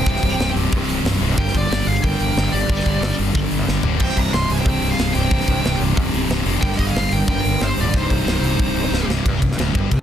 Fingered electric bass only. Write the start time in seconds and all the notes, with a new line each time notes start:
0.06 C1
0.23 C1
0.39 C1
0.55 C1
0.73 C1
0.88 C1
1.04 C1
1.21 C1
1.38 G1
1.55 G1
1.71 G1
1.87 G1
2.03 G1
2.21 G1
2.36 G1
2.53 G1
2.69 G1
2.86 G1
3.01 G1
3.19 G1
3.35 G1
3.51 G1
3.68 G1
3.85 D1
4.00 C1
4.17 C1
4.33 C1
4.50 C1
4.66 C1
4.82 C1
4.99 C1
5.15 C1
5.31 C1
5.48 C1
5.65 C1
5.81 C1
5.97 C1
6.14 C1
6.29 C1
6.46 F1
6.62 G1
6.79 G1
6.96 G1
7.12 G1
7.28 G1
7.45 G1
7.61 G1
7.77 D1
7.94 C1
8.10 C1
8.26 C1
8.43 C1
8.60 C1
8.74 C1
8.91 C1
9.08 C1
9.25 C1
9.42 C1
9.58 D1
9.75 G1
9.91 C1